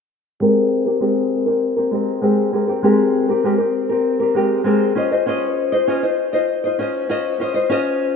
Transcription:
nylon-string guitar
0.40 G#3 C4 G4 A#4
0.86 C4 G4 A#4
1.00 G#3 C4 G4 A#4
1.46 C4 G4 A#4
1.76 C4 G4 A#4
1.91 G#3 C4 G4 A#4
2.21 G#3 C4 G4 A#4
2.53 G#3 C4 G4 A#4
2.67 C4 G4 A#4
2.83 G#3 C4 G4 A#4
3.29 C4 G4 A#4
3.44 G#3 C4 G4 A#4
3.58 C4 G4 A#4
3.89 C4 G4 A#4
4.19 C4 G4 A#4
4.34 G#3 C4 G4 A#4
4.64 G#3 C4 G4 A#4
4.95 C#4 F4 C5 D#5
5.11 F4 C5 D#5
5.26 C#4 F4 C5 D#5
5.72 F4 C5 D#5
5.87 C#4 F4 C5 D#5
6.03 F4 C5 D#5
6.33 F4 C5 D#5
6.64 F4 C5 D#5
6.79 C#4 F4 C5 D#5
7.09 C#4 F4 C5 D#5
7.40 C#4 F4 C5 D#5
7.54 F4 C5 D#5
7.69 C#4 F4 C5 D#5

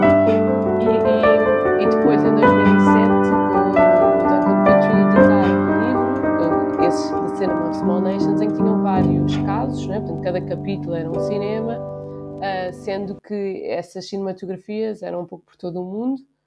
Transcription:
upright piano
0.02 G2 E5
0.26 A3
0.47 C4
0.66 F#4
0.86 A4
1.05 C5
1.23 A4 D5
1.46 C5
1.65 F#4
1.85 A3
2.05 D3
2.25 A3
2.43 G2 B4
2.65 G3
2.87 D4
3.10 G4
3.32 D4
3.54 G4
3.76 D4 E5
4.01 G4
4.25 D4
4.46 G3
4.66 D3 D5
4.93 G3
5.16 G2 C5
5.43 G3
5.68 D#4
5.95 G4
6.23 D#4
6.51 G4
6.78 D#4 G4
7.12 G4
7.47 D#4
7.82 G3
8.21 D#3
8.60 G3
8.94 G1 D2 G4
11.12 G4 B4
11.16 D5

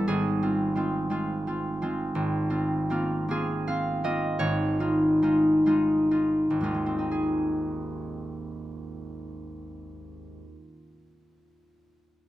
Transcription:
harp
Already playing: A4
0.08 G#1 G#4
0.42 C4 F4
0.75 G#3 C4 F4
1.10 G#3 C4 F4
1.47 C4 F4
1.82 G#3 C4 F4
2.15 G#1
2.50 C4 F4
2.90 A#3 C4 F4
3.28 A#3 C4 F4 G#4
3.68 C4 F4 F5
4.04 A#3 C4 F4 D#5
4.39 G#1 C#5
4.80 D#4 F4
5.22 G#3 D#4 F4
5.66 G#3 D#4 F4
6.11 D#4 F4
6.50 G#1
6.61 D#2 G#3 D#4 F4
6.74 G#3
6.86 C4
6.99 D#4
7.11 G#4

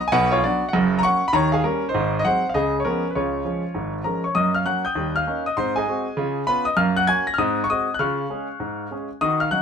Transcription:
grand piano
0.08 G#5
0.12 B1 B2 B4 F#5
0.31 F4 C#5
0.44 F#3 B3 D4 F#4 D5
0.69 F#5
0.73 F#1 F#2
0.99 A#5
1.03 F#3 A#3 C#4 F#5 C#6
1.28 B5
1.33 D#2 D#3 C#5 A#5
1.52 G#4 F5
1.64 G3 A#3 C#4 A#4
1.89 D#4 C5
1.94 G#1 G#2
2.19 D#5
2.24 F#3 G#3 C4 C5 F#5
2.49 F5
2.54 C#2 C#3 G#4 D#5
2.80 C#5
2.85 F3 G#3 B3 C#4 A#4
3.11 B4
3.15 C#2 C#3 F4 C#5
3.45 F3 G#3 C#4
3.74 G#1 G#2
4.04 F3 G#3 C#4 A#4 A#5
4.24 C#5 C#6
4.35 F#2 A#3 D#5 D#6
4.54 F5 F6
4.65 F#3 A#3 C#4 F#5 F#6
4.85 G5 D#6 G6
4.95 D#2 G3
5.16 F5 F6
5.27 A#3 C#4 D#4
5.46 D#5 D#6
5.57 G#2 C4 C5 C6
5.76 G#4 D#5 G#5
5.88 G#3 C4 F#4
6.17 C#3 F4
6.47 B3 C#4 F4 B4 B5
6.65 D#5 D#6
6.77 F#2 A#3 F5 F6
6.96 F#5 F#6
7.07 A#3 C#4 F#4 G#5 G#6
7.27 A#6
7.34 F6
7.38 G#2 C4 D#5 D#6
7.64 C#6
7.70 G#3 C4 F#4 D#5 D#6
7.94 F#6
7.99 C#3 F4 F5 C#6 F6
8.30 G#3 C#4 G#4
8.60 G#2
8.91 G#3 C#4 G#4
9.21 D#3 F#4 D#5 D#6
9.40 F5 F6
9.51 F#3 C#4 D#4 F#5 F#6

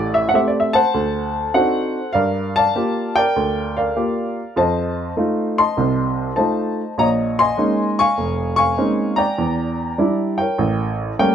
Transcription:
upright piano
Already playing: A1 A2 G4 D5
0.14 E5
0.29 F#5
0.34 A3 C4 G4 E5
0.48 D5
0.60 E5
0.73 C5 F#5 A5
0.94 D2
1.54 C4 D4 D#4 F#4 A4 C5 F#5
2.13 G2 A#4 D5 F5
2.56 D5 F5 A5
2.75 A#3 F4 G4
3.16 A#4 D5 G5
3.36 D2
3.77 A#4 D5 F5
3.96 A#3 F4 G4
4.56 F2 C5 D#5 A5
5.17 A3 D#4 F4
5.58 D#5 A5 C6
5.77 C2 C3
6.36 A3 D#4 F4 C5 D#5 A5
6.98 A#1 C#5 D#5 A#5
7.39 D#5 G#5 C6
7.57 G#3 A#3 C#4 D#4
7.99 F5 G#5 C#6
8.18 F1
8.56 F5 G#5 C#6
8.77 G#3 A#3 C4 C#4 D#4
9.16 D5 G5 A#5
9.38 E2
9.98 G3 D4 E4
10.38 A#4 C#5 G5
10.58 A1
11.19 G3 A3 A#3 C#4 A#4 C#5 G5

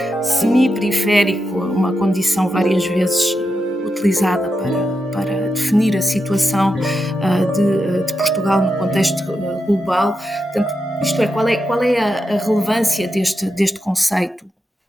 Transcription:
fm electric piano
Already playing: A#2 A#3 C#4 G#4 A#4 C5 C#5 D#5 F5
0.12 D#5 G5
0.30 F5 G#5
0.41 G3 D4
0.47 F4 A4
0.51 A#4
2.54 G3 D4
2.59 F4 A4
2.64 C5
4.16 A4 C5
4.35 C5 E5
4.52 A#4 D5
4.65 C3 C4
4.70 D#4 A#4
4.75 D5
6.75 C3 C4
6.80 D#3 A#4
6.85 D5
7.42 C#5
7.49 D5
8.20 D#5
8.54 E5
8.90 D3 F3 C4
9.97 F5
10.58 D#5
10.66 E5
11.01 D3 F3 C4 D5

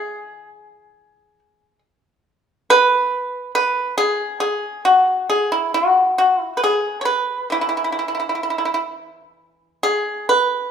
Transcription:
pipa
Already playing: E3 G#4
2.70 B4
3.55 B4
3.98 G#4
4.40 G#4
4.85 F#4
5.30 G#4
5.52 E4
5.74 F#4
6.18 F#4
6.40 E4
6.57 B4
6.64 G#4
7.01 C#5
7.05 B4
7.50 E3 E4
7.61 E4
7.69 E4
7.77 E4
7.84 E4
7.92 E4
7.99 E4
8.08 E4
8.15 E4
8.20 E4
8.29 E4
8.35 E4
8.43 E4
8.50 E4
8.58 E4
8.65 E4
8.74 E4
9.83 G#4
10.29 B4

